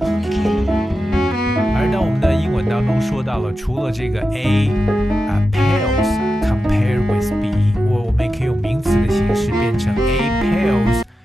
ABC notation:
X:1
M:5/4
L:1/16
Q:1/4=136
K:G#phr
V:1 name="Felt piano"
E2 F2 G2 E4 F4 E2 F2 E2 | E2 F2 G2 E4 F4 E2 F2 E2 | D2 F2 G2 D4 F4 E2 F2 E2 | D2 F2 G2 D4 F4 E2 F2 E2 |
=F2 =G2 _A2 F4 G4 F2 G2 F2 |]
V:2 name="Cello" clef=bass
G,2 G,4 A,2 G,2 C2 B,2 A,4 G,2- | G,12- G,2 z6 | G,2 G,4 A,2 G,2 C2 ^B,2 A,4 G,2- | G,12- G,2 z6 |
_A,2 A,4 ^A,2 _A,2 =C2 ^A,2 _A,4 ^A,2 |]
V:3 name="Upright bass" clef=bass
E,,3 E,, z C,,2 z E,,2 E,,2 z G,, z B,,,3 G,, z | E,,3 E,, z C,,2 z E,,2 E,,2 z G,, z B,,,3 A,,, z | G,,,3 G,,, z F,,,2 z G,,,2 G,,,2 z ^B,,, z D,,3 B,,, z | G,,,3 G,,, z F,,,2 z G,,,2 G,,,2 z ^B,,, z D,,3 B,,, z |
=F,,,3 F,,, z _E,,2 z F,,,2 F,,,2 z ^A,,, z =C,,3 A,,, z |]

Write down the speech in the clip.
而当我们的英文当中说到了除了这个 A 啊 pales compare with B，我我们也可以用名词的形式变成 A pales